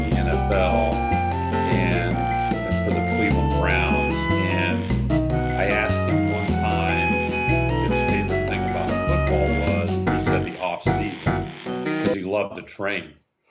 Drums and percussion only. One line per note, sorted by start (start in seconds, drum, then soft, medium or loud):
0.12 high bongo medium
0.12 low bongo medium
0.12 high conga medium
0.12 short guiro medium
0.31 short guiro medium
0.52 high bongo medium
0.52 high conga soft
0.52 long guiro medium
0.52 claves medium
0.72 high bongo soft
0.72 high conga soft
0.92 high bongo medium
0.92 high conga medium
0.92 short guiro medium
1.12 high bongo soft
1.12 high conga soft
1.12 short guiro medium
1.12 claves medium
1.31 high bongo medium
1.31 high conga soft
1.31 long guiro medium
1.51 high bongo soft
1.51 high conga soft
1.71 high bongo medium
1.71 low bongo medium
1.71 high conga medium
1.71 short guiro medium
1.71 claves medium
1.91 high conga soft
1.91 short guiro medium
2.11 high bongo medium
2.11 high conga soft
2.11 long guiro medium
2.31 high bongo soft
2.31 high conga soft
2.31 claves medium
2.51 high bongo medium
2.51 high conga medium
2.51 short guiro medium
2.71 high bongo soft
2.71 high conga soft
2.71 short guiro medium
2.90 high bongo medium
2.90 long guiro medium
2.90 claves medium
3.11 high bongo soft
3.11 high conga soft
3.30 high bongo medium
3.30 low bongo medium
3.30 high conga medium
3.30 short guiro medium
3.50 short guiro medium
3.70 high bongo medium
3.70 high conga soft
3.70 long guiro medium
3.70 claves medium
3.91 high bongo soft
3.91 high conga soft
4.10 high bongo medium
4.10 high conga medium
4.10 short guiro medium
4.30 high bongo soft
4.30 high conga soft
4.30 short guiro medium
4.30 claves medium
4.50 high bongo medium
4.50 high conga soft
4.50 long guiro medium
4.70 high bongo soft
4.70 high conga soft
4.90 high bongo medium
4.90 low bongo medium
4.90 high conga medium
4.90 short guiro medium
4.90 claves medium
5.10 high conga soft
5.10 short guiro medium
5.30 high bongo medium
5.30 high conga soft
5.30 long guiro medium
5.49 high bongo soft
5.49 high conga soft
5.49 claves medium
5.69 high bongo medium
5.69 high conga medium
5.69 short guiro medium
5.89 high bongo soft
5.89 high conga soft
5.89 short guiro medium
6.09 high bongo medium
6.09 high conga soft
6.09 long guiro medium
6.09 claves medium
6.29 high bongo soft
6.29 high conga soft
6.48 high bongo medium
6.48 low bongo medium
6.48 high conga medium
6.48 short guiro medium
6.69 short guiro medium
6.89 high bongo medium
6.89 high conga soft
6.89 long guiro medium
6.89 claves medium
7.09 high bongo soft
7.09 high conga soft
7.29 high bongo medium
7.29 high conga medium
7.29 short guiro medium
7.49 high bongo soft
7.49 high conga soft
7.49 short guiro medium
7.49 claves medium
7.68 high bongo medium
7.68 high conga soft
7.68 long guiro medium
7.89 high bongo soft
7.89 high conga soft
8.08 high bongo medium
8.08 low bongo medium
8.08 high conga medium
8.08 short guiro medium
8.08 claves medium
8.28 high conga soft
8.28 short guiro medium
8.48 high bongo medium
8.48 high conga soft
8.48 long guiro medium
8.68 high bongo soft
8.68 high conga soft
8.68 claves medium
8.87 high bongo medium
8.87 high conga medium
8.87 short guiro medium
9.08 high bongo soft
9.08 high conga soft
9.08 short guiro medium
9.27 high bongo medium
9.27 high conga soft
9.27 long guiro medium
9.27 claves medium
9.47 high bongo soft
9.47 high conga soft
9.67 high bongo medium
9.67 low bongo medium
9.67 high conga medium
9.67 short guiro medium
9.87 short guiro medium
10.07 low bongo medium
10.07 low conga medium
10.07 long guiro medium
10.07 claves medium
10.26 low bongo medium
10.26 low conga medium
10.26 long guiro medium
10.26 claves medium
10.86 low bongo loud
10.86 low conga medium
10.86 long guiro loud
10.86 claves loud
11.26 low bongo medium
11.26 low conga loud
11.26 long guiro medium
11.26 claves medium
11.66 high bongo medium
11.66 high conga soft
11.66 long guiro medium
11.86 high bongo soft
11.86 high conga soft
11.86 claves medium
12.06 high bongo medium
12.06 high conga medium
12.06 short guiro medium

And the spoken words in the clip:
the nfl and uh, for the cleveland browns and i asked him one time his favorite thing about football was and he said the off season because he loved to train.